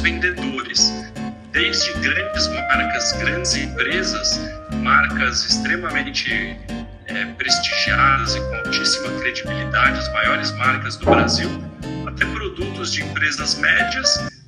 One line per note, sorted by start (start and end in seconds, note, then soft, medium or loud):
0.00 0.60 D2 medium
0.00 0.19 D3 medium
0.00 0.19 A3 medium
0.00 0.19 C4 medium
0.00 0.19 F#4 medium
0.00 0.19 A4 medium
0.37 0.48 D3 medium
0.37 0.48 A3 medium
0.37 0.48 C4 medium
0.37 0.48 F#4 medium
0.37 0.48 A4 medium
0.76 1.39 A1 medium
0.76 0.98 D3 medium
0.76 0.98 A3 medium
0.76 0.99 C4 medium
0.76 0.99 F#4 medium
0.76 0.99 A4 medium
1.15 1.27 D3 medium
1.15 1.27 A3 medium
1.15 1.27 C4 medium
1.15 1.27 F#4 medium
1.15 1.28 A4 medium
1.54 1.86 D#2 medium
1.54 1.77 D#3 medium
1.54 1.77 G3 medium
1.54 1.77 A#3 medium
1.54 1.77 D4 medium
1.54 1.77 G4 medium
1.54 1.79 A#4 medium
1.80 2.17 D5 medium
1.94 2.28 F2 medium
1.94 2.06 D#3 medium
1.94 2.06 G3 medium
1.94 2.06 A#3 medium
1.94 2.06 D4 medium
1.94 2.06 G4 medium
2.19 2.59 D#5 medium
2.34 2.67 D#2 medium
2.34 2.55 D#3 medium
2.34 2.55 G3 medium
2.34 2.55 A#3 medium
2.34 2.55 D4 medium
2.34 2.56 G4 medium
2.58 2.99 F5 loud
2.73 3.06 D2 medium
2.73 2.84 D#3 medium
2.73 2.84 G3 medium
2.73 2.85 A#3 medium
2.73 2.85 D4 medium
2.73 2.85 G4 medium
2.97 3.14 D5 medium
3.11 3.75 C2 medium
3.11 3.34 C3 medium
3.11 3.34 G3 medium
3.11 3.34 A#3 medium
3.11 3.35 D#4 medium
3.11 3.35 G4 medium
3.11 3.52 C5 medium
3.52 3.63 C3 medium
3.52 3.63 G3 medium
3.52 3.63 A#3 medium
3.52 3.63 D#4 medium
3.52 3.64 G4 medium
3.76 3.92 A#4 medium
3.90 4.54 G1 medium
3.90 4.13 C3 medium
3.90 4.13 G3 medium
3.90 4.13 A#3 medium
3.90 4.13 D#4 medium
3.90 4.13 G4 medium
3.90 4.55 D#5 medium
4.31 4.43 C3 medium
4.31 4.43 G3 medium
4.31 4.43 A#3 medium
4.31 4.43 D#4 medium
4.31 4.43 G4 medium
4.69 5.33 D2 medium
4.69 4.93 D3 medium
4.69 4.93 A3 medium
4.69 4.93 C4 medium
4.69 4.93 F#4 medium
4.69 4.93 A4 medium
5.10 5.21 D3 medium
5.10 5.21 A3 medium
5.10 5.21 C4 medium
5.10 5.21 F#4 medium
5.10 5.22 A4 medium
5.49 6.12 A1 medium
5.49 5.71 D3 medium
5.49 5.71 A3 medium
5.49 5.71 C4 medium
5.49 5.71 F#4 medium
5.49 5.71 A4 medium
5.89 6.00 D3 medium
5.89 6.01 A3 medium
5.89 6.01 C4 medium
5.89 6.01 F#4 medium
5.89 6.01 A4 medium
6.28 6.91 G1 medium
6.28 6.51 D3 medium
6.28 6.51 F3 medium
6.28 6.51 A#3 medium
6.28 6.51 D4 medium
6.28 6.51 G4 medium
6.68 6.79 D3 medium
6.68 6.80 F3 medium
6.68 6.80 A#3 medium
6.68 6.80 D4 medium
6.68 6.80 G4 medium
7.09 7.29 D3 medium
7.09 7.30 F3 medium
7.09 7.30 A#3 medium
7.09 7.30 D4 medium
7.09 7.30 G4 medium
7.48 7.59 D3 medium
7.48 7.59 F3 medium
7.48 7.59 A#3 medium
7.48 7.59 D4 medium
7.48 7.60 G4 medium
7.48 7.59 F5 medium
7.72 8.09 D5 medium
7.86 8.50 C2 medium
7.86 8.07 C3 medium
7.86 8.08 G3 medium
7.86 8.08 C4 medium
7.86 8.08 D#4 medium
7.86 8.08 G4 medium
8.26 8.37 C3 medium
8.26 8.37 G3 medium
8.26 8.38 C4 medium
8.26 8.38 D#4 medium
8.26 8.38 G4 medium
8.26 8.54 C5 medium
8.53 8.95 A#4 medium
8.65 9.29 G1 medium
8.65 8.86 C3 medium
8.65 8.87 G3 medium
8.65 8.86 C4 medium
8.65 8.87 D#4 medium
8.65 8.87 G4 medium
8.93 9.31 C5 medium
9.05 9.16 C3 medium
9.05 9.16 G3 medium
9.05 9.17 C4 medium
9.05 9.17 D#4 medium
9.05 9.17 G4 medium
9.45 10.07 C2 medium
9.45 9.67 C3 medium
9.45 9.67 G#3 medium
9.45 9.67 C4 medium
9.45 9.67 D#4 medium
9.45 9.67 G4 medium
9.45 9.74 D5 medium
9.73 10.89 D#5 medium
9.85 9.96 C3 medium
9.85 9.96 G#3 medium
9.85 9.96 C4 medium
9.85 9.96 D#4 medium
9.85 9.96 G4 medium
10.23 10.86 G#2 medium
10.23 10.45 C3 medium
10.23 10.46 G#3 medium
10.23 10.46 C4 medium
10.23 10.46 D#4 medium
10.23 10.46 G4 medium
10.64 10.74 C3 medium
10.64 10.75 G#3 medium
10.64 10.75 C4 medium
10.64 10.75 D#4 medium
10.64 10.75 G4 medium
11.03 11.65 F2 medium
11.03 11.24 F3 medium
11.03 11.24 C4 medium
11.03 11.24 D#4 medium
11.03 11.24 A4 medium
11.43 11.54 F3 medium
11.43 11.54 C4 medium
11.43 11.54 D#4 medium
11.43 11.54 A4 medium
11.80 12.44 C2 medium
11.80 12.03 F3 medium
11.80 12.03 C4 medium
11.80 12.03 D#4 medium
11.80 12.04 A4 medium
12.21 12.32 F3 medium
12.21 12.32 C4 medium
12.21 12.32 D#4 medium
12.21 12.33 A4 medium
12.59 13.22 G2 medium
12.59 12.82 D3 medium
12.59 12.82 F3 medium
12.59 12.82 B3 medium
12.59 12.82 D4 medium
12.59 12.82 G4 medium
13.00 13.11 D3 medium
13.00 13.11 F3 medium
13.00 13.11 B3 medium
13.00 13.12 D4 medium
13.00 13.11 G4 medium
13.38 14.01 D2 medium
13.38 13.60 D3 medium
13.38 13.60 F3 medium
13.38 13.61 B3 medium
13.38 13.61 D4 medium
13.38 13.61 G4 medium
13.79 13.90 D3 medium
13.79 13.90 F3 medium
13.79 13.90 B3 medium
13.79 13.90 D4 medium
13.79 13.91 G4 medium
13.79 13.90 F5 loud
14.04 14.29 D5 medium
14.16 14.29 C2 medium
14.16 14.29 C3 medium
14.16 14.29 G3 medium
14.16 14.29 A#3 medium
14.16 14.29 D#4 medium
14.20 14.29 G4 medium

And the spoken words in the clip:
vendedores, desde grandes marcas, grandes empresas, marcas extremamente é, prestigiadas e com altíssima credibilidade, as maiores marcas do Brasil, até produtos de empresas médias